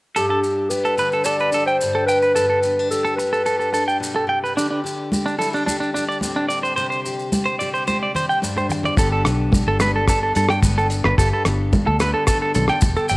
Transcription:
0.16 G2 D4 G4 A4, maracas
0.30 A4
0.43 D4, maracas
0.70 G4 B4, maracas
0.85 A4, maracas
0.97 D3 D4 B4, maracas
1.12 A4, maracas
1.24 G4 A4 D5, maracas
1.39 B4, maracas
1.52 D4 A4, maracas
1.66 C5 G5, maracas
1.81 G2, muted steel-string acoustic guitar stroke, maracas
1.95 A4
2.06 B4 G5, maracas
2.22 B4, maracas
2.35 G2 G4 A4, maracas
2.50 A4
2.63 B3, maracas
2.79 D4
2.91 G4 A4, maracas
3.05 A4, maracas
3.16 D4 B4, muted clean electric guitar stroke, maracas
3.33 A4, maracas
3.46 G4 A4, maracas
3.60 A4, maracas
3.73 D4 A4, maracas
3.88 G5, maracas
4.00 B2, maracas
4.16 A4
4.27 C3 G5
4.44 B4, maracas
4.57 D3 D4 G4, muted conga, maracas
4.71 D4
4.84 G4, maracas
5.12 G4, high conga, maracas
5.26 D4, maracas
5.38 G3 E4 A4, maracas
5.53 D4 G4, maracas
5.66 D4 G4, muted conga, high conga, maracas
5.80 D4, maracas
5.94 D4 G4, maracas
6.09 D5, maracas
6.21 A2 C4, high conga, maracas
6.36 D4
6.49 D5, maracas
6.63 C5, maracas
6.76 C3 G4 C5, muted conga, maracas
6.90 C5, maracas
7.06 G4, maracas
7.19 maracas
7.32 G4, high conga, maracas
7.46 C5, maracas
7.59 G3 G4 D5, maracas
7.74 C5, maracas
7.87 G4 C5, muted conga, high conga, maracas
8.03 D5
8.15 G4 C5, muted conga, low conga, maracas
8.29 G5, maracas
8.42 G2 D4, high conga, maracas
8.56 C5, high conga, maracas
8.69 muted clean electric guitar stroke, low conga, maracas
8.83 D5, low conga, maracas
8.96 G1 G2 D3 B3 D4 G4 A4, kick, muted conga, maracas
9.12 A4
9.24 B1 B3, cross-stick, closed hi-hat, muted conga, maracas
9.52 D4, kick, high conga, maracas
9.67 G1 A4
9.80 B3 B4, cross-stick, closed hi-hat, muted conga, high conga, maracas
9.96 A4
10.08 D4 A4, kick, cross-stick, maracas
10.23 A4
10.35 G2 A4, closed hi-hat, muted conga, maracas
10.49 G5, cross-stick, maracas
10.62 G1 G2 B3, kick, high conga, maracas
10.78 A4, maracas
10.90 closed hi-hat, maracas
11.04 G1 B4, cross-stick
11.18 G1 G2 G4 A4, kick, muted conga, maracas
11.33 A4
11.45 G1 B3, cross-stick, closed hi-hat, muted conga, maracas
11.73 D4, kick, high conga, low conga, maracas
11.87 D2 A4
12.00 D3 B3 B4, cross-stick, closed hi-hat, maracas
12.14 A4
12.27 D4 A4, kick, cross-stick, maracas
12.42 A4
12.54 B1 A4, closed hi-hat, muted conga, high conga, low conga, maracas
12.68 G5, cross-stick, maracas
12.81 E1, kick, high conga, maracas
12.96 A4, maracas
13.09 G1 C3 G5, closed hi-hat, maracas

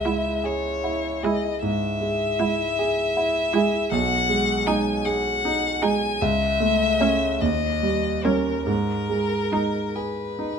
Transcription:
Already playing: C#2 G#3 E5
0.05 G#3 E4
0.44 G#4 C#5
0.84 E4
1.23 G#3 E4 G#4 D#5
1.63 G#2 E5
2.00 G#3
2.39 G#3 E4
2.79 G#4
3.17 E4
3.53 G#3 E4 G#4
3.92 B1 F#5
4.29 G#3
4.67 G#3 D#4 G#5
5.06 G#4 F#5
5.45 D#4
5.82 G#3 D#4 G#4 G#5
6.22 C#2 E5
6.60 A3
7.00 A3 C#4 C#5
7.41 D#2 D#5
7.83 G3
8.24 G3 C#4 A#4
8.67 G#2 A#4
9.09 G#3
9.52 G#3 D#4
9.95 G#4 B4
10.39 D#4

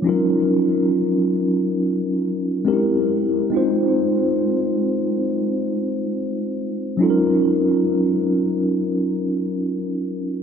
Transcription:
0.02 F3 C#4 D#4
0.07 F#3 F4 A#4
2.65 G#3 C4 D4 G4 A#4
2.73 E4
3.50 G#3 C4 D#4
3.55 F4 C5
6.97 F#3 C#4 D#4
7.02 F4 A4
7.10 A#4

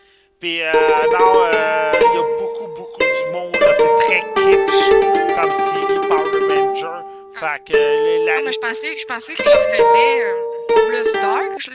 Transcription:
0.74 A#4
0.81 A#4
0.88 A#4
0.97 A#4
1.02 A#4
1.11 A#4
1.20 A#4
1.26 A#4
1.34 A#4
1.53 A4
1.93 C5
2.01 A#4
3.00 C5
3.54 C5
3.61 D5
3.66 C5
3.79 A#4
4.08 A4
4.36 G4
4.52 A4
4.67 G4
4.80 G4
4.91 A4
5.02 G4
5.15 F4
5.29 G4
5.37 G4
5.43 G4
5.50 G4
5.58 G4
5.66 G4
5.75 G4
5.82 G4
5.89 G4
5.96 G4
6.02 G4
6.11 G4
6.18 G4
6.25 G4
6.33 G4
6.41 G4
6.49 G4
6.56 G4
7.73 A4
9.39 C5
9.46 D5
9.54 C5
9.79 A#4
10.69 A#4
10.76 A4
11.06 A4
11.14 G4

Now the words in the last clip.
Puis euh, non, euh, il y a beaucoup, beaucoup d'humour. là. C'est très kitsch comme série Power Ranger. Fait que le- la, Ah, mais je pensais, je pensais qu'il leur faisait euh, plus dark. Je,